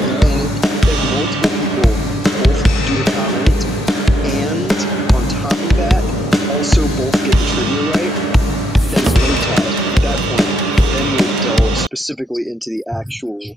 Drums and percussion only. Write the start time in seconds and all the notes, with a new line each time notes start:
0.22 kick, open hi-hat
0.62 snare, open hi-hat
0.74 snare
0.83 kick, crash
1.43 snare, open hi-hat
1.83 kick, open hi-hat
2.24 snare, open hi-hat
2.36 snare
2.45 kick
2.65 kick, crash
3.06 snare, open hi-hat
3.28 snare
3.46 kick, open hi-hat
3.87 snare, open hi-hat
3.99 snare
4.08 kick
4.29 open hi-hat
4.69 snare, open hi-hat
5.09 kick, open hi-hat
5.50 snare, open hi-hat
5.61 snare
5.70 kick
5.91 kick, open hi-hat
6.32 snare, open hi-hat
6.72 kick, open hi-hat
7.12 snare, open hi-hat
7.32 kick, crash
7.93 snare, open hi-hat
8.15 snare
8.34 kick, open hi-hat
8.75 kick
8.96 snare
9.06 floor tom
9.16 kick, crash
9.36 crash
9.56 snare, crash
9.77 crash
9.97 kick, crash
10.17 crash
10.38 snare, crash
10.58 crash
10.78 kick, crash
10.98 crash
11.18 snare, crash
11.37 crash
11.57 kick, crash
11.78 crash